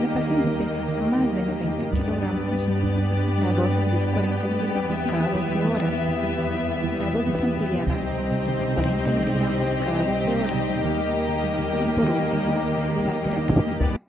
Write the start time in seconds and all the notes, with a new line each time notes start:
Already playing: D#2 G3 A#3 D#4 G4 A#4 D#5
0.15 D#3
0.29 G3
0.44 D#3
0.59 D#4
0.88 D#3
1.19 D#3
1.33 G3
1.48 D#4
1.64 D#3
1.79 A#3
1.92 G2 G3 B3 D4 G4 B4 D5, taiko
2.08 D4
2.23 D4
2.37 G3
2.53 B3
2.68 G3
2.83 D4, taiko
2.97 D4
3.12 G3
3.27 B3
3.42 G3
3.57 G4
3.86 G3
4.15 G3
4.30 B3
4.45 G4
4.60 G3
4.75 D4
4.90 E2 E3 E4 E5
5.05 B3
5.20 B3
5.35 E3
5.50 G3
5.65 E3
5.79 B3
5.93 B3
6.09 E3
6.23 G3
6.39 E3
6.54 E4
6.84 E3
7.14 E3
7.28 G3
7.43 E4
7.57 E3
7.72 B3
7.87 C2 C3 G3 C4 D#4 G4 C5 D#5, taiko
8.02 G3
8.17 G3
8.31 C3
8.47 D#3
8.61 C3
8.76 G3, taiko
8.91 G3
9.06 C3
9.20 D#3
9.36 C3
9.50 C4
9.80 C3
10.10 C3
10.25 D#3
10.40 C4
10.54 C3
10.69 G3
10.84 D#2 D#3 A#3 A#4
10.99 A#3
11.14 A#3
11.29 D#3
11.44 G3
11.58 D#3
11.73 A#3
11.88 A#3
12.03 D#3
12.18 G3
12.33 D#3
12.48 D#4
12.78 D#3
13.08 D#3
13.22 G3
13.37 D#4
13.51 D#3
13.67 A#3
13.81 G2 G3 B3 D4 G4 B4 D5, taiko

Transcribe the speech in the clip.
la paciente pesa más de 90 kilogramos, la dosis es 40 miligramos cada 12 horas. La dosis ampliada es 40 miligramos cada 12 horas. Y por último, la terapéutica